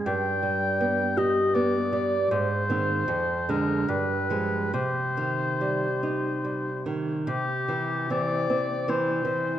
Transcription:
<<
  \new Staff \with { instrumentName = "Oboe" } { \time 3/4 \key c \minor \tempo 4 = 75 g''4. ees''8 d''4 | c''4. bes'8 b'4 | c''2~ c''8 r8 | \key c \major g'4 d''4 c''4 | }
  \new Staff \with { instrumentName = "Nylon-string guitar" } { \clef bass \time 3/4 \key c \minor g,8 g8 b8 g'8 b8 g8 | aes,8 <ees c'>8 f,8 <d aes>8 g,8 <f aes>8 | c8 ees8 g8 ees'8 g8 ees8 | \key c \major c8 e8 <e c'>8 c'8 <e c'>8 e8 | }
>>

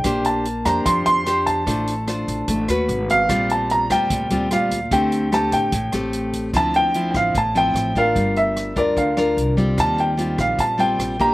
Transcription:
<<
  \new Staff \with { instrumentName = "Grand piano" } { \time 4/4 \key d \phrygian \tempo 4 = 148 g''8 a''4 bes''8 c'''8 c'''4 a''8~ | a''2~ a''8 r4 f''8~ | f''8 a''8 bes''8 g''4. f''4 | g''4 a''8 g''4 r4. |
\key d \minor a''8 g''8.~ g''32 g''32 f''8 a''8 g''4 f''8~ | f''8 e''4 d''8 f''4 r4 | a''8 g''4 f''8 a''8 g''4 bes''8 | }
  \new Staff \with { instrumentName = "Nylon-string guitar" } { \time 4/4 \key d \phrygian << { <d' g' c''>4 r8 <d' g' c''>4. <d' g' c''>4 | <d' f' c''>8 r8 <d' f' c''>4. <cis' fis' b'>4. | <g c' f'>4. <g c' f'>4 <g c' f'>8 <g c' f'>8 r8 | <a c' g'>4 <a c' g'>4 r8 <a c' g'>4. |
\key d \minor <f c' e'>4 <f c' e'>4 r8 <f c' e'>4 <d' f' bes'>8~ | <d' f' bes'>4. <d' f' bes'>4 <d' f' bes'>4 <g c' f'>8~ | <g c' f'>4 <g c' f'>4. <g c' f'>4 <bes d' g'>8 | } \\ { bes2 f2 | a2 a4 r4 | bes,2 bes,2 | d2 a,2 |
d2 a,2 | g2 d2 | ees2 bes,2 | } >> }
  \new Staff \with { instrumentName = "Upright bass" } { \clef bass \time 4/4 \key d \phrygian bes,,4. f,8 f,8 f,4. | a,,4. a,,8 a,,8 ees,8 aes,,4 | bes,,4. d,8 d,8 d,4. | d,4. a,,8 a,,8 a,,4. |
\key d \minor d,4. a,,8 a,,4 a,,4 | g,,4. d,8 d,4 c,4 | ees,4. bes,,8 bes,,4 bes,,4 | }
  \new DrumStaff \with { instrumentName = "Drums" } \drummode { \time 4/4 <hh bd ss>8 hh8 hh8 <hh bd ss>8 <hh bd>8 hh8 <hh ss>8 <hh bd>8 | <hh bd>8 hh8 <hh ss>8 <hh bd>8 <hh bd>8 <hh ss>8 hh8 <hh bd>8 | <hh bd ss>8 hh8 hh8 <hh bd ss>8 <hh bd>8 hh8 <hh ss>8 <hh bd>8 | <hh bd>8 hh8 <hh ss>8 <hh bd>8 <hh bd>8 <hh ss>8 hh8 <hh bd>8 |
<hh bd ss>8 hh8 hh8 <hh bd ss>8 <hh bd>8 hh8 <hh ss>8 <hh bd>8 | <hh bd>8 hh8 <hh ss>8 <hh bd>8 <hh bd>8 <hh ss>8 hh8 <hh bd>8 | <hh bd ss>8 hh8 hh8 <hh bd ss>8 <hh bd>8 hh8 <hh ss>8 <hh bd>8 | }
>>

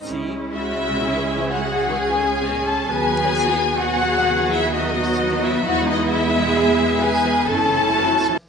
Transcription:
<<
  \new Staff \with { instrumentName = "Violin section" } { \time 3/4 \key cis \minor \tempo 4 = 65 r8 e''4 fis''8 gis''8. a''16 | gis''4 fis''8. e''16 dis''8. e''16 | fis''16 dis''16 e''4 gis''8 a''4 | }
  \new Staff \with { instrumentName = "Cello section" } { \time 3/4 \key cis \minor e'8 fis'8 gis'2 | b'8 fis'8 gis'4 fis'4 | e'4 gis'8 b'8 a'8 fis'8 | }
  \new Staff \with { instrumentName = "Violin section" } { \time 3/4 \key cis \minor r8 e'4 fis'8 gis'8. a'16 | gis'4 fis'8. e'16 dis'8. e'16 | fis'16 dis'16 e'4 gis'8 a'4 | }
  \new Staff \with { instrumentName = "Viola section" } { \time 3/4 \key cis \minor <gis cis'>2 <gis cis'>4 | <fis b>4 <fis b>4 <fis b>4 | <gis b>2 <cis' e'>4 | }
  \new Staff \with { instrumentName = "Double bass section" } { \clef bass \time 3/4 \key cis \minor cis,2. | dis,2. | e,2 fis,,4 | }
>>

